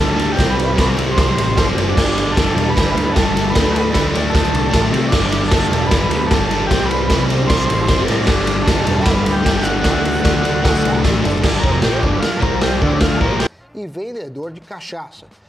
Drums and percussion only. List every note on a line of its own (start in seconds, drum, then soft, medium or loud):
0.19 ride medium
0.39 kick loud
0.39 snare loud
0.39 ride loud
0.59 ride medium
0.78 kick loud
0.78 snare loud
0.78 ride loud
0.98 ride medium
1.18 kick loud
1.18 snare loud
1.18 ride loud
1.38 ride medium
1.58 kick loud
1.58 snare loud
1.58 ride loud
1.78 ride medium
1.97 kick loud
1.97 snare loud
1.97 crash loud
2.18 ride medium
2.37 kick loud
2.37 snare loud
2.37 ride loud
2.58 ride medium
2.77 kick loud
2.77 snare loud
2.77 ride loud
2.97 ride medium
3.16 kick loud
3.16 snare loud
3.16 ride medium
3.37 ride medium
3.55 kick loud
3.55 snare loud
3.55 ride loud
3.76 ride medium
3.94 kick loud
3.94 snare loud
3.94 ride loud
4.15 ride medium
4.35 kick loud
4.35 snare loud
4.35 ride loud
4.55 ride medium
4.74 kick loud
4.74 snare loud
4.74 ride loud
4.94 ride medium
5.12 kick loud
5.12 snare loud
5.12 crash loud
5.32 ride medium
5.51 kick loud
5.51 snare loud
5.51 ride medium
5.73 ride medium
5.91 kick loud
5.91 snare loud
5.91 ride loud
6.11 ride medium
6.31 kick loud
6.31 snare loud
6.31 ride loud
6.51 ride medium
6.71 kick loud
6.71 snare loud
6.71 ride loud
6.91 ride medium
7.10 kick loud
7.10 snare loud
7.10 ride loud
7.30 ride medium
7.50 kick loud
7.50 snare loud
7.50 ride loud
7.70 ride medium
7.88 kick loud
7.88 snare loud
7.88 ride loud
8.08 ride medium
8.27 kick loud
8.27 snare loud
8.27 crash loud
8.47 ride medium
8.68 kick loud
8.68 snare loud
8.68 ride loud
8.87 ride medium
9.06 kick loud
9.06 snare loud
9.06 ride loud
9.26 ride medium
9.46 kick loud
9.46 snare loud
9.46 ride loud
9.65 ride medium
9.84 kick loud
9.84 snare loud
9.84 ride loud
10.05 ride medium
10.25 kick loud
10.25 snare loud
10.25 ride loud
10.45 ride medium
10.65 kick loud
10.65 snare loud
10.65 ride medium
10.85 ride medium
11.04 kick loud
11.04 snare loud
11.04 ride medium
11.25 ride medium
11.44 kick loud
11.44 snare loud
11.44 crash loud
11.44 crash medium
11.64 kick loud
11.82 snare loud
11.82 crash medium
12.03 kick loud
12.23 snare loud
12.23 crash medium
12.42 kick loud
12.62 snare loud
12.62 crash medium
12.82 kick loud
13.01 kick loud
13.01 snare loud
13.01 crash medium
13.21 kick loud
13.40 snare loud
13.40 crash medium